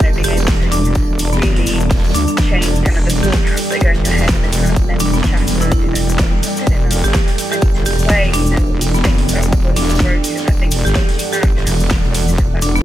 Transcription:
Already playing: G3 E4 G4 A4 D5 E5 A5
0.00 G1, kick, tambourine, cabasa
0.13 tambourine
0.24 E1 G4, open hi-hat, cabasa
0.37 tambourine, cabasa
0.48 kick, snare, tambourine, cabasa
0.61 E1, snare
0.72 D4, open hi-hat, tambourine, cabasa
0.85 cabasa
0.95 kick, tambourine, cabasa
1.09 E1
1.19 open hi-hat, tambourine, cabasa
1.32 B3, snare, cabasa
1.43 F#1 B3, kick, snare, tambourine, cabasa
1.56 snare, open hi-hat
1.67 E1, snare, open hi-hat, tambourine, cabasa
1.80 cabasa
1.91 kick, snare, tambourine, cabasa
1.97 snare, tambourine
2.04 snare, tambourine
2.09 snare, tambourine
2.14 D2 D4, open hi-hat, tambourine, cabasa
2.28 D4, cabasa
2.37 kick, snare, open hi-hat, tambourine, cabasa
2.52 E1
2.62 snare, open hi-hat, tambourine, cabasa
2.75 snare, cabasa
2.86 E1 A4, kick, crash, ride, tambourine, cabasa
3.10 G5, open hi-hat, ride, tambourine, cabasa
3.23 G1 G4, snare, cabasa
3.33 G4, kick, snare, ride, tambourine, cabasa
3.46 snare, open hi-hat
3.57 open hi-hat, ride, tambourine, cabasa
3.71 G4, snare, cabasa
3.80 G1, kick, ride, tambourine, cabasa
3.93 snare
4.05 E1, open hi-hat, ride, cabasa
4.18 cabasa
4.29 kick, snare, ride, tambourine, cabasa
4.42 E1, snare
4.52 open hi-hat, ride, tambourine, cabasa
4.66 cabasa
4.76 kick, ride, tambourine, cabasa
4.90 E1
5.00 D4, open hi-hat, ride, tambourine, cabasa
5.13 B3, snare, cabasa
5.24 F#1, kick, snare, ride, tambourine, cabasa
5.36 snare, open hi-hat
5.47 E1, snare, open hi-hat, ride, tambourine, cabasa
5.61 E4, cabasa
5.72 E4, kick, ride, tambourine, cabasa
5.85 E1
5.95 E1, open hi-hat, ride, tambourine, cabasa
6.09 cabasa
6.19 kick, snare, ride, tambourine, cabasa
6.43 open hi-hat, ride, tambourine, cabasa
6.56 snare, cabasa
6.67 E1 G4, kick, ride, tambourine, cabasa
6.91 open hi-hat, ride, tambourine, cabasa
7.04 G1 G4, snare, cabasa
7.13 G4, kick, snare, ride, tambourine, cabasa
7.27 snare, open hi-hat
7.38 open hi-hat, ride, tambourine, cabasa
7.51 G4, snare, cabasa
7.62 G1, kick, ride, tambourine, cabasa
7.75 snare
7.86 E1 G4, open hi-hat, ride, cabasa
7.99 cabasa
8.09 kick, snare, ride, tambourine, cabasa
8.23 E1, snare
8.34 D4, open hi-hat, ride, tambourine, cabasa
8.46 cabasa
8.57 kick, ride, tambourine, cabasa
8.71 E1
8.81 open hi-hat, ride, tambourine, cabasa
8.94 B3, snare, cabasa
9.04 F#1 B3, kick, snare, ride, tambourine, cabasa
9.18 snare, open hi-hat
9.29 E1, snare, open hi-hat, ride, tambourine, cabasa
9.42 cabasa
9.52 kick, ride, tambourine, cabasa
9.76 E1 D4, snare, open hi-hat, ride, tambourine, cabasa
9.83 snare, tambourine
9.89 D4, snare, tambourine, cabasa
9.95 snare, tambourine
10.00 kick, snare, ride, cabasa
10.23 open hi-hat, ride, tambourine, cabasa
10.37 snare, cabasa
10.48 E1 A4, kick, ride, tambourine, cabasa
10.71 F#5, open hi-hat, ride, tambourine, cabasa
10.85 G1 G4, snare, cabasa
10.95 G4, kick, snare, ride, tambourine, cabasa
11.09 snare, open hi-hat
11.19 open hi-hat, ride, tambourine, cabasa
11.33 G4, snare, cabasa
11.43 G1, kick, ride, tambourine, cabasa
11.57 snare
11.67 E1, open hi-hat, ride, cabasa
11.80 cabasa
11.90 kick, snare, ride, tambourine, cabasa
12.04 E1, snare
12.14 open hi-hat, ride, tambourine, cabasa
12.28 cabasa
12.38 kick, ride, tambourine, cabasa
12.52 E1
12.62 D4, open hi-hat, ride, tambourine, cabasa
12.76 B3, snare, cabasa

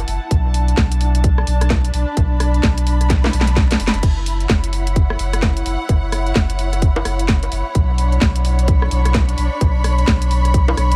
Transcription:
Already playing: E4 F#5 A5
0.08 F#1, open hi-hat
0.31 B1 D4, kick, closed hi-hat
0.54 open hi-hat
0.68 closed hi-hat
0.77 B1, kick, snare
0.92 closed hi-hat
1.01 open hi-hat
1.15 closed hi-hat
1.24 kick, closed hi-hat
1.38 cross-stick
1.47 B1, open hi-hat
1.61 cross-stick, closed hi-hat
1.70 kick, snare, high bongo
1.85 B5, closed hi-hat
1.94 B1, open hi-hat
2.17 B1, kick, closed hi-hat
2.40 cross-stick, open hi-hat
2.54 closed hi-hat
2.63 B1, kick, snare
2.78 closed hi-hat
2.87 open hi-hat
3.01 cross-stick, closed hi-hat
3.10 kick, snare, closed hi-hat
3.24 snare, high bongo
3.33 B1, open hi-hat
3.41 snare
3.47 closed hi-hat
3.57 kick, snare
3.71 snare, closed hi-hat
3.80 F#1, open hi-hat
3.88 snare
3.94 F#1, closed hi-hat
4.03 F#1 E4 B5, kick, closed hi-hat, crash
4.26 open hi-hat
4.40 C#5, closed hi-hat
4.46 F#1 F#5, kick, snare
4.64 closed hi-hat
4.73 open hi-hat
4.87 closed hi-hat
4.96 kick, closed hi-hat
5.10 cross-stick
5.19 F#1, open hi-hat
5.33 cross-stick, closed hi-hat
5.42 kick, snare, high bongo
5.57 closed hi-hat
5.66 F#1, open hi-hat
5.89 F#1, kick, closed hi-hat
6.12 cross-stick, open hi-hat
6.27 closed hi-hat
6.36 F#1, kick, snare
6.50 closed hi-hat
6.59 open hi-hat
6.73 cross-stick, closed hi-hat
6.82 kick, closed hi-hat
6.96 high bongo
7.05 F#1, cross-stick, open hi-hat
7.19 closed hi-hat
7.29 kick, snare
7.43 closed hi-hat
7.52 F#1, open hi-hat
7.75 B1 D4, kick, closed hi-hat
7.98 open hi-hat
8.12 closed hi-hat
8.21 B1, kick, snare
8.36 closed hi-hat
8.45 open hi-hat
8.59 closed hi-hat
8.64 B5 C#6, kick, closed hi-hat
8.82 cross-stick
8.91 B1, open hi-hat
9.05 cross-stick, closed hi-hat
9.15 kick, snare, high bongo
9.29 closed hi-hat
9.38 B1, open hi-hat
9.61 B1, kick, closed hi-hat
9.84 cross-stick, open hi-hat
9.98 closed hi-hat
10.08 B1, kick, snare
10.22 closed hi-hat
10.31 open hi-hat
10.45 cross-stick, closed hi-hat
10.54 kick, closed hi-hat
10.68 high bongo
10.77 B1, cross-stick, open hi-hat
10.92 closed hi-hat

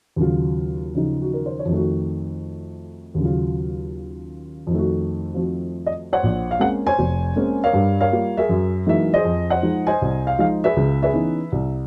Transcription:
0.16 D#2 C#3 F#3
0.22 F4
0.95 C#3 F3 D#4
1.22 F#4
1.33 A#4
1.46 C5
1.59 C#5
1.65 F2 D#3
1.72 A3 F#4
3.14 D#2
3.18 C#3 F#3
3.25 F4
4.67 F2
4.71 D#3 A3
4.78 F#4
5.34 F3 C4 F#4
5.86 D#5
6.13 C5 C#5 F#5
6.23 A#1
6.51 F5
6.59 G#3 A#3 C4 C#4 F#5
6.87 C5 C#5 G#5
6.99 F1
7.36 G#3 A#3 C4 C#4
7.64 A#4 C#5 F5
7.73 G2 G3
8.01 A#4 C#5 F5
8.12 G3 A#3 F4
8.37 G#4 A#4 E5
8.49 F#2
8.86 E3 F#3 G#3 A#3 D#4 E5
9.14 G#4 C5 D#5
9.24 F2
9.50 C5 D#5 F#5
9.62 F3 G#3 D#4
9.87 C5 D#5 G#5
10.02 C2
10.27 F5
10.38 F3 G#3 D#4 F5
10.64 G#4 B4 E5
10.76 C#2 C#3
11.03 G#4 B4 E5
11.13 E3 B3 C#4 D#4
11.52 C2

